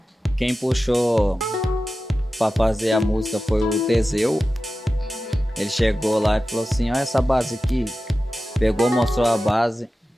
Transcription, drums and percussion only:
0.25 kick
0.48 open hi-hat
0.72 kick
0.95 open hi-hat
1.18 kick
1.41 open hi-hat
1.64 kick
1.87 open hi-hat
2.10 kick
2.33 open hi-hat
2.56 kick
2.79 open hi-hat
3.02 kick
3.25 open hi-hat
3.49 kick
3.72 open hi-hat
3.95 kick
4.18 open hi-hat
4.41 kick
4.64 open hi-hat
4.87 kick
5.10 open hi-hat
5.33 kick
5.56 open hi-hat
5.79 kick
6.02 open hi-hat
6.25 kick
6.48 open hi-hat
6.72 kick
6.95 open hi-hat
7.18 kick
7.41 open hi-hat
7.64 kick
7.87 open hi-hat
8.10 kick
8.33 open hi-hat
8.56 kick
8.79 open hi-hat
9.02 kick
9.25 open hi-hat

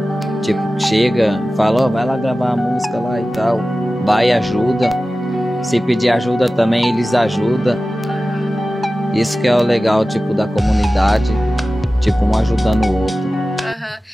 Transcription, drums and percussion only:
10.58 kick, closed hi-hat, crash
10.83 closed hi-hat
11.08 closed hi-hat
11.58 finger snap, closed hi-hat
11.84 kick
12.08 kick, closed hi-hat
12.33 closed hi-hat
12.58 closed hi-hat
12.83 closed hi-hat
13.08 closed hi-hat
13.58 finger snap, closed hi-hat

